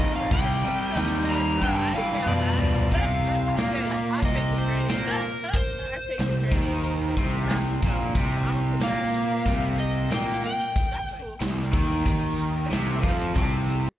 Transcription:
0.00 0.28 F2 medium
0.00 0.28 D#3 medium
0.00 0.15 D#5 loud
0.16 0.31 F5 medium
0.31 0.62 C2 medium
0.31 0.61 C3 medium
0.31 0.61 G3 loud
0.31 1.27 G5 loud
0.31 kick loud
0.31 open hi-hat medium
0.65 0.94 C3 medium
0.65 0.94 G3 medium
0.65 muted picked electric bass stroke soft
0.95 1.60 D#2 medium
0.95 1.26 C3 medium
0.95 1.26 G3 loud
0.95 snare loud
0.95 open hi-hat medium
1.29 1.59 C3 medium
1.29 1.59 G3 medium
1.29 1.61 A#5 loud
1.60 1.91 G2 medium
1.60 1.92 G2 loud
1.60 1.91 D3 medium
1.60 1.94 G5 medium
1.60 kick medium
1.78 high tom soft
1.94 2.24 G2 medium
1.94 2.24 E3 medium
1.94 2.27 F5 medium
1.94 muted picked electric bass stroke soft
2.12 snare medium
2.26 2.56 G2 medium
2.26 2.91 B2 medium
2.26 2.56 F3 medium
2.26 2.91 D5 loud
2.26 mid tom medium
2.59 2.89 G2 medium
2.59 2.89 F3 medium
2.59 floor tom loud
2.76 floor tom loud
2.91 3.54 C2 medium
2.91 3.56 C3 loud
2.91 4.20 F5 medium
2.91 kick loud
2.91 closed hi-hat medium
3.24 closed hi-hat medium
3.57 4.19 A#2 medium
3.57 4.22 A#3 medium
3.57 snare medium
3.57 closed hi-hat medium
3.90 closed hi-hat medium
4.22 4.84 C2 loud
4.22 4.88 C3 medium
4.22 4.56 D#5 medium
4.22 kick medium
4.22 closed hi-hat medium
4.55 4.89 C5 medium
4.55 closed hi-hat medium
4.88 5.19 A#2 medium
4.88 5.21 A#3 loud
4.88 5.05 C5 medium
4.88 snare loud
4.88 closed hi-hat medium
5.07 5.54 A#4 medium
5.21 closed hi-hat medium
5.54 7.47 C5 medium
5.54 kick loud
5.54 closed hi-hat loud
5.86 closed hi-hat medium
6.19 6.50 C2 medium
6.19 6.45 C3 medium
6.19 snare medium
6.19 closed hi-hat medium
6.52 7.13 D#2 medium
6.52 7.16 D#3 medium
6.52 kick loud
6.52 closed hi-hat medium
6.84 closed hi-hat medium
7.17 7.78 C2 medium
7.17 7.82 C3 medium
7.17 kick medium
7.17 closed hi-hat medium
7.49 snare loud
7.49 closed hi-hat medium
7.82 8.13 A#1 medium
7.82 8.14 A#2 medium
7.82 kick loud
7.82 closed hi-hat medium
8.15 8.76 C2 medium
8.15 8.79 C3 loud
8.15 kick loud
8.15 closed hi-hat medium
8.47 closed hi-hat medium
8.80 9.41 A#2 medium
8.80 9.45 A#3 loud
8.80 9.77 F5 medium
8.80 snare loud
8.80 closed hi-hat medium
9.13 closed hi-hat medium
9.46 10.07 C2 loud
9.46 10.10 C3 medium
9.46 kick medium
9.46 closed hi-hat medium
9.78 10.11 D#5 medium
9.78 closed hi-hat medium
10.10 10.41 A#2 medium
10.10 10.42 A#3 medium
10.10 10.43 G5 medium
10.10 snare loud
10.10 closed hi-hat medium
10.43 11.08 G5 medium
10.43 closed hi-hat medium
10.76 kick loud
10.76 closed hi-hat loud
11.08 closed hi-hat medium
11.40 11.71 C2 medium
11.40 11.67 C3 medium
11.40 snare loud
11.40 closed hi-hat medium
11.73 12.04 D#2 medium
11.73 12.04 D#3 medium
11.73 kick loud
11.73 closed hi-hat medium
12.06 12.67 D#2 loud
12.06 12.70 D#3 medium
12.06 kick loud
12.06 closed hi-hat medium
12.39 closed hi-hat medium
12.70 13.01 C2 medium
12.70 13.01 C3 loud
12.70 snare loud
12.70 closed hi-hat medium
13.02 13.34 F2 medium
13.02 13.34 F3 medium
13.02 kick loud
13.02 closed hi-hat medium
13.35 13.89 C2 medium
13.35 13.89 C3 loud
13.35 kick loud
13.35 closed hi-hat medium
13.69 closed hi-hat medium

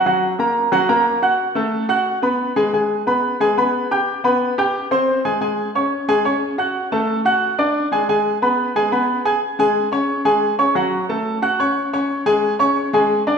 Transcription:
0.06 0.33 F#3 medium
0.06 0.33 F#4 medium
0.06 0.33 F#5 medium
0.39 0.66 A#3 medium
0.39 0.67 A#4 medium
0.39 0.67 A#5 medium
0.72 0.86 F#3 medium
0.72 0.86 F#4 medium
0.72 0.86 F#5 medium
0.89 1.16 A#3 medium
0.89 1.16 A#4 medium
0.89 1.16 A#5 medium
1.22 1.50 F#4 medium
1.22 1.50 F#5 medium
1.22 1.50 F#6 medium
1.55 1.83 A3 medium
1.55 1.83 A4 medium
1.55 1.84 A5 medium
1.89 2.16 F#4 medium
1.89 2.17 F#5 medium
1.89 2.17 F#6 medium
2.22 2.50 B3 medium
2.22 2.50 B4 medium
2.22 2.50 B5 medium
2.56 2.70 G#3 medium
2.56 2.70 G#4 medium
2.56 2.70 G#5 medium
2.73 3.01 G#3 medium
2.73 3.01 G#4 medium
2.73 3.01 G#5 medium
3.07 3.34 B3 medium
3.07 3.34 B4 medium
3.07 3.35 B5 medium
3.40 3.54 G#3 medium
3.40 3.54 G#4 medium
3.40 3.54 G#5 medium
3.58 3.85 B3 medium
3.58 3.85 B4 medium
3.58 3.85 B5 medium
3.91 4.18 G4 medium
3.91 4.18 G5 medium
3.91 4.18 G6 medium
4.24 4.51 B3 medium
4.24 4.51 B4 medium
4.24 4.52 B5 medium
4.58 4.85 G4 medium
4.58 4.85 G5 medium
4.58 4.86 G6 medium
4.91 5.18 C4 medium
4.91 5.18 C5 medium
4.91 5.19 C6 medium
5.25 5.38 G#3 medium
5.25 5.38 G#4 medium
5.25 5.38 G#5 medium
5.41 5.68 G#3 medium
5.41 5.69 G#4 medium
5.41 5.69 G#5 medium
5.75 6.02 C#4 medium
5.75 6.02 C#5 medium
5.75 6.02 C#6 medium
6.08 6.22 G#3 medium
6.08 6.22 G#4 medium
6.08 6.22 G#5 medium
6.25 6.52 C#4 medium
6.25 6.52 C#5 medium
6.25 6.52 C#6 medium
6.58 6.85 F#4 medium
6.58 6.86 F#5 medium
6.58 6.86 F#6 medium
6.92 7.19 A3 medium
6.92 7.19 A4 medium
6.92 7.19 A5 medium
7.25 7.52 F#4 medium
7.25 7.53 F#5 medium
7.25 7.53 F#6 medium
7.58 7.86 D4 medium
7.58 7.86 D5 medium
7.58 7.86 D6 medium
7.92 8.05 G#3 medium
7.92 8.06 G#4 medium
7.92 8.06 G#5 medium
8.09 8.36 G#3 medium
8.09 8.36 G#4 medium
8.09 8.36 G#5 medium
8.42 8.69 B3 medium
8.42 8.69 B4 medium
8.42 8.70 B5 medium
8.76 8.89 G#3 medium
8.76 8.89 G#4 medium
8.76 8.89 G#5 medium
8.92 9.19 B3 medium
8.92 9.19 B4 medium
8.92 9.20 B5 medium
9.25 9.39 G#4 medium
9.25 9.39 G#5 medium
9.25 9.39 G#6 medium
9.59 9.86 G#3 medium
9.59 9.87 G#4 medium
9.59 9.87 G#5 medium
9.92 10.19 C#4 medium
9.92 10.20 C#5 medium
9.92 10.20 C#6 medium
10.25 10.53 G#3 medium
10.25 10.53 G#4 medium
10.25 10.53 G#5 medium
10.58 10.72 C#4 medium
10.58 10.73 C#5 medium
10.58 10.73 C#6 medium
10.75 11.03 F#3 medium
10.75 11.03 F#4 medium
10.75 11.03 F#5 medium
11.09 11.37 A3 medium
11.09 11.36 A4 medium
11.09 11.37 A5 medium
11.42 11.56 F#4 medium
11.42 11.56 F#5 medium
11.42 11.56 F#6 medium
11.59 11.87 C#4 medium
11.59 11.87 C#5 medium
11.59 11.87 C#6 medium
11.93 12.20 C#4 medium
11.93 12.20 C#5 medium
11.93 12.20 C#6 medium
12.26 12.53 G#3 medium
12.26 12.53 G#4 medium
12.26 12.53 G#5 medium
12.59 12.87 C#4 medium
12.59 12.87 C#5 medium
12.59 12.87 C#6 medium
12.93 13.20 G#3 loud
12.93 13.21 G#4 medium
12.93 13.21 G#5 medium
13.27 13.37 D4 medium
13.27 13.37 D5 medium
13.27 13.37 D6 medium

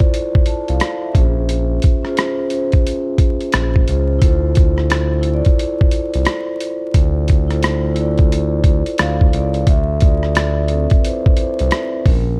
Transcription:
0.00 1.17 E4 loud
0.00 1.15 F4 loud
0.00 0.69 A4 loud
0.00 0.47 C5 loud
0.00 0.48 D5 medium
0.00 kick medium
0.14 closed hi-hat medium
0.35 kick loud
0.46 0.68 C5 medium
0.46 0.67 A5 medium
0.46 closed hi-hat medium
0.68 0.80 C2 medium
0.68 1.01 A4 medium
0.68 1.01 F5 medium
0.68 closed hi-hat soft
0.80 cross-stick loud
0.80 closed hi-hat medium
1.03 1.35 E5 medium
1.13 1.79 A#1 loud
1.13 1.82 C#4 medium
1.13 1.83 F4 medium
1.13 1.84 G#4 medium
1.13 kick medium
1.13 closed hi-hat medium
1.19 1.85 C5 medium
1.49 closed hi-hat medium
1.82 kick medium
1.82 closed hi-hat medium
2.03 2.36 C#4 medium
2.03 2.37 F4 medium
2.03 2.38 G#4 medium
2.03 cross-stick soft
2.09 2.39 C5 medium
2.17 cross-stick loud
2.17 closed hi-hat medium
2.49 3.42 C#4 medium
2.49 3.43 F4 medium
2.49 3.44 G#4 medium
2.49 closed hi-hat medium
2.55 3.44 C5 loud
2.72 kick medium
2.72 closed hi-hat soft
2.87 closed hi-hat medium
3.18 kick medium
3.18 closed hi-hat medium
3.41 closed hi-hat soft
3.52 3.85 A#1 loud
3.52 cross-stick loud
3.52 closed hi-hat medium
3.76 kick medium
3.86 4.19 C#2 loud
3.86 4.12 C#4 medium
3.86 4.13 F4 medium
3.86 4.14 G#4 medium
3.86 closed hi-hat medium
3.91 4.15 C5 medium
4.19 5.42 D2 loud
4.19 4.54 E4 loud
4.19 4.55 F4 loud
4.19 4.55 A4 loud
4.19 kick loud
4.19 closed hi-hat medium
4.25 4.56 C5 loud
4.55 kick medium
4.55 closed hi-hat medium
4.77 5.10 E4 medium
4.77 5.10 F4 medium
4.77 5.11 A4 medium
4.77 cross-stick soft
4.82 5.12 C5 medium
4.90 cross-stick loud
4.90 closed hi-hat medium
5.22 6.14 E4 medium
5.22 6.15 F4 medium
5.22 6.16 A4 medium
5.22 closed hi-hat medium
5.27 5.34 C5 medium
5.34 6.20 D5 loud
5.45 kick medium
5.45 closed hi-hat soft
5.59 closed hi-hat medium
5.81 kick medium
5.91 closed hi-hat medium
6.14 6.26 C2 medium
6.14 closed hi-hat soft
6.25 cross-stick loud
6.25 closed hi-hat medium
6.60 closed hi-hat medium
6.94 8.83 D2 loud
6.94 kick loud
6.94 closed hi-hat medium
7.28 kick medium
7.28 closed hi-hat medium
7.48 7.82 E4 medium
7.48 7.83 F4 medium
7.48 7.83 A4 medium
7.48 cross-stick soft
7.48 closed hi-hat soft
7.54 7.84 C5 medium
7.63 cross-stick loud
7.63 closed hi-hat medium
7.95 8.87 E4 loud
7.95 8.88 F4 medium
7.95 8.89 A4 medium
7.95 closed hi-hat medium
8.01 8.90 D5 medium
8.18 kick medium
8.18 closed hi-hat soft
8.32 closed hi-hat medium
8.64 kick medium
8.64 closed hi-hat medium
8.86 closed hi-hat soft
8.98 9.31 D2 loud
8.98 9.33 A4 medium
8.98 9.64 F5 loud
8.98 cross-stick loud
8.98 closed hi-hat medium
9.21 kick medium
9.30 9.65 C#2 medium
9.30 9.57 E4 medium
9.30 9.58 F4 medium
9.30 9.59 A4 medium
9.30 closed hi-hat medium
9.36 9.60 D5 medium
9.54 closed hi-hat soft
9.67 10.87 D2 loud
9.67 9.84 A4 medium
9.67 9.84 E5 loud
9.67 kick loud
9.67 closed hi-hat medium
10.00 10.66 F4 medium
10.00 10.72 D5 medium
10.00 kick medium
10.00 closed hi-hat medium
10.23 cross-stick soft
10.35 cross-stick loud
10.35 closed hi-hat medium
10.68 10.97 C4 medium
10.68 11.00 A4 loud
10.68 closed hi-hat medium
10.90 kick medium
10.90 closed hi-hat soft
10.99 11.04 B4 medium
11.04 11.36 E4 medium
11.04 11.37 C5 medium
11.04 closed hi-hat medium
11.26 kick loud
11.37 12.02 E4 medium
11.37 12.02 C5 loud
11.37 closed hi-hat medium
11.59 11.71 C2 loud
11.59 closed hi-hat soft
11.71 cross-stick loud
11.71 closed hi-hat medium
12.06 12.40 A#1 loud
12.06 12.38 C#4 medium
12.06 12.40 A#4 medium
12.06 kick loud
12.06 open hi-hat soft

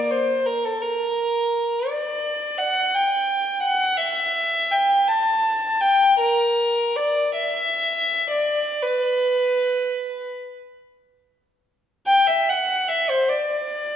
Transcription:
0.00 0.10 D5 medium
0.10 0.46 C5 medium
0.46 0.64 A#4 medium
0.64 0.81 A4 medium
0.81 1.89 A#4 medium
1.89 2.59 D5 medium
2.58 2.93 F#5 medium
2.94 3.63 G5 medium
3.63 3.97 F#5 medium
3.97 4.70 E5 medium
4.71 5.08 G5 medium
5.08 5.81 A5 medium
5.81 6.18 G5 medium
6.19 6.95 A#4 medium
6.96 7.37 D5 medium
7.36 8.27 E5 medium
8.31 8.82 D5 medium
8.82 10.25 B4 medium
12.06 12.25 G5 medium
12.27 12.47 E5 medium
12.49 12.89 F#5 medium
12.88 13.08 E5 medium
13.10 13.29 C5 medium
13.29 13.95 D5 medium

